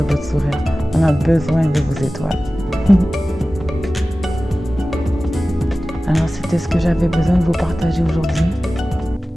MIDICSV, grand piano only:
0, 0, Header, 1, 2, 480
1, 0, Start_track
1, 0, Tempo, 550459
1, 93, Time_signature, 4, 2, 24, 8
1, 7992, End_track
2, 0, Start_track
2, 0, Title_t, "Grand piano"
2, 0, Program_c, 0, 0
2, 0, Note_on_c, 0, 54, 99
2, 0, Note_on_c, 0, 57, 84
2, 0, Note_on_c, 0, 59, 91
2, 0, Note_on_c, 0, 62, 88
2, 0, Note_on_c, 0, 69, 106
2, 3, Control_c, 0, 64, 127
2, 418, Note_off_c, 0, 54, 0
2, 420, Note_off_c, 0, 57, 0
2, 423, Note_off_c, 0, 59, 0
2, 426, Note_off_c, 0, 62, 0
2, 428, Note_off_c, 0, 69, 0
2, 448, Note_on_c, 0, 54, 81
2, 454, Note_on_c, 0, 57, 74
2, 459, Note_on_c, 0, 59, 76
2, 465, Note_on_c, 0, 62, 75
2, 470, Note_on_c, 0, 69, 89
2, 790, Note_off_c, 0, 59, 0
2, 803, Note_on_c, 0, 59, 83
2, 809, Note_off_c, 0, 54, 0
2, 811, Note_off_c, 0, 57, 0
2, 814, Note_on_c, 0, 64, 77
2, 817, Note_off_c, 0, 62, 0
2, 819, Note_off_c, 0, 69, 0
2, 825, Note_on_c, 0, 67, 73
2, 826, Control_c, 0, 64, 0
2, 878, Note_off_c, 0, 67, 0
2, 881, Note_on_c, 0, 68, 90
2, 975, Control_c, 0, 64, 127
2, 1716, Note_off_c, 0, 59, 0
2, 1721, Note_off_c, 0, 64, 0
2, 1755, Note_off_c, 0, 68, 0
2, 2003, Note_on_c, 0, 54, 76
2, 2008, Note_on_c, 0, 57, 71
2, 2014, Note_on_c, 0, 61, 73
2, 2019, Note_on_c, 0, 64, 73
2, 2024, Note_on_c, 0, 69, 86
2, 2025, Control_c, 0, 64, 0
2, 2166, Control_c, 0, 64, 127
2, 2352, Note_off_c, 0, 54, 0
2, 2354, Note_off_c, 0, 57, 0
2, 2357, Note_off_c, 0, 61, 0
2, 2360, Note_off_c, 0, 64, 0
2, 2363, Note_off_c, 0, 69, 0
2, 2368, Note_on_c, 0, 54, 83
2, 2373, Note_on_c, 0, 57, 75
2, 2379, Note_on_c, 0, 61, 75
2, 2384, Note_on_c, 0, 64, 76
2, 2389, Note_on_c, 0, 69, 93
2, 2825, Note_off_c, 0, 54, 0
2, 2827, Note_off_c, 0, 57, 0
2, 2830, Note_off_c, 0, 61, 0
2, 2833, Note_off_c, 0, 64, 0
2, 2835, Note_off_c, 0, 69, 0
2, 2848, Note_on_c, 0, 54, 81
2, 2853, Note_on_c, 0, 57, 70
2, 2859, Note_on_c, 0, 61, 70
2, 2864, Note_on_c, 0, 64, 75
2, 2870, Note_on_c, 0, 69, 85
2, 2950, Note_off_c, 0, 54, 0
2, 2955, Note_off_c, 0, 57, 0
2, 2963, Note_on_c, 0, 54, 82
2, 2968, Note_on_c, 0, 57, 75
2, 2972, Note_off_c, 0, 69, 0
2, 2973, Note_on_c, 0, 59, 76
2, 2974, Note_off_c, 0, 61, 0
2, 2976, Note_off_c, 0, 64, 0
2, 2980, Note_on_c, 0, 62, 73
2, 2985, Control_c, 0, 64, 0
2, 2985, Note_on_c, 0, 69, 85
2, 3113, Control_c, 0, 64, 127
2, 3649, Note_off_c, 0, 54, 0
2, 3652, Note_off_c, 0, 57, 0
2, 3654, Note_off_c, 0, 59, 0
2, 3657, Note_off_c, 0, 62, 0
2, 3660, Note_off_c, 0, 69, 0
2, 3683, Note_on_c, 0, 54, 84
2, 3688, Note_on_c, 0, 57, 73
2, 3694, Note_on_c, 0, 59, 73
2, 3700, Note_on_c, 0, 61, 60
2, 3705, Control_c, 0, 64, 0
2, 3705, Note_on_c, 0, 69, 88
2, 3756, Note_off_c, 0, 61, 0
2, 3756, Note_on_c, 0, 62, 72
2, 3842, Control_c, 0, 64, 127
2, 4258, Note_off_c, 0, 54, 0
2, 4260, Note_off_c, 0, 57, 0
2, 4263, Note_off_c, 0, 59, 0
2, 4268, Note_off_c, 0, 69, 0
2, 4288, Note_on_c, 0, 54, 94
2, 4292, Note_off_c, 0, 62, 0
2, 4293, Note_on_c, 0, 57, 89
2, 4299, Note_on_c, 0, 59, 89
2, 4305, Note_on_c, 0, 62, 88
2, 4310, Note_on_c, 0, 69, 104
2, 4630, Note_off_c, 0, 59, 0
2, 4643, Note_on_c, 0, 59, 101
2, 4648, Note_off_c, 0, 54, 0
2, 4651, Note_off_c, 0, 57, 0
2, 4654, Note_on_c, 0, 64, 93
2, 4657, Note_off_c, 0, 62, 0
2, 4659, Note_off_c, 0, 69, 0
2, 4664, Note_on_c, 0, 68, 110
2, 4667, Control_c, 0, 64, 0
2, 4798, Control_c, 0, 64, 127
2, 5556, Note_off_c, 0, 59, 0
2, 5561, Note_off_c, 0, 64, 0
2, 5566, Note_off_c, 0, 68, 0
2, 5843, Note_on_c, 0, 54, 79
2, 5849, Note_on_c, 0, 57, 74
2, 5854, Note_on_c, 0, 61, 73
2, 5859, Note_on_c, 0, 64, 74
2, 5865, Note_on_c, 0, 69, 87
2, 5866, Control_c, 0, 64, 0
2, 6019, Control_c, 0, 64, 127
2, 6192, Note_off_c, 0, 54, 0
2, 6195, Note_off_c, 0, 57, 0
2, 6197, Note_off_c, 0, 61, 0
2, 6200, Note_off_c, 0, 64, 0
2, 6203, Note_off_c, 0, 69, 0
2, 6207, Note_on_c, 0, 54, 81
2, 6212, Note_on_c, 0, 57, 74
2, 6218, Note_on_c, 0, 61, 75
2, 6223, Note_on_c, 0, 64, 76
2, 6229, Note_on_c, 0, 69, 90
2, 6664, Note_off_c, 0, 54, 0
2, 6667, Note_off_c, 0, 57, 0
2, 6670, Note_off_c, 0, 61, 0
2, 6672, Note_off_c, 0, 64, 0
2, 6675, Note_off_c, 0, 69, 0
2, 6688, Note_on_c, 0, 54, 77
2, 6693, Note_on_c, 0, 57, 72
2, 6698, Note_on_c, 0, 61, 72
2, 6704, Note_on_c, 0, 64, 70
2, 6710, Note_on_c, 0, 69, 86
2, 6791, Note_off_c, 0, 54, 0
2, 6796, Note_off_c, 0, 57, 0
2, 6804, Note_on_c, 0, 54, 81
2, 6809, Note_on_c, 0, 57, 72
2, 6812, Note_off_c, 0, 69, 0
2, 6813, Note_off_c, 0, 61, 0
2, 6814, Note_on_c, 0, 59, 73
2, 6816, Note_off_c, 0, 64, 0
2, 6820, Note_on_c, 0, 62, 74
2, 6825, Control_c, 0, 64, 0
2, 6826, Note_on_c, 0, 69, 88
2, 6994, Control_c, 0, 64, 127
2, 7489, Note_off_c, 0, 54, 0
2, 7492, Note_off_c, 0, 57, 0
2, 7495, Note_off_c, 0, 59, 0
2, 7497, Note_off_c, 0, 62, 0
2, 7500, Note_off_c, 0, 69, 0
2, 7524, Note_on_c, 0, 54, 79
2, 7529, Note_on_c, 0, 57, 74
2, 7534, Note_on_c, 0, 59, 71
2, 7540, Note_on_c, 0, 62, 70
2, 7545, Control_c, 0, 64, 0
2, 7545, Note_on_c, 0, 69, 86
2, 7684, Control_c, 0, 64, 127
2, 7992, Note_off_c, 0, 54, 0
2, 7992, Note_off_c, 0, 57, 0
2, 7992, Note_off_c, 0, 59, 0
2, 7992, Note_off_c, 0, 62, 0
2, 7992, Note_off_c, 0, 69, 0
2, 7992, End_track
0, 0, End_of_file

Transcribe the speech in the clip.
votre sourire. On a besoin de vos étoiles. Alors c'était ce que j'avais besoin de vous partager aujourd'hui.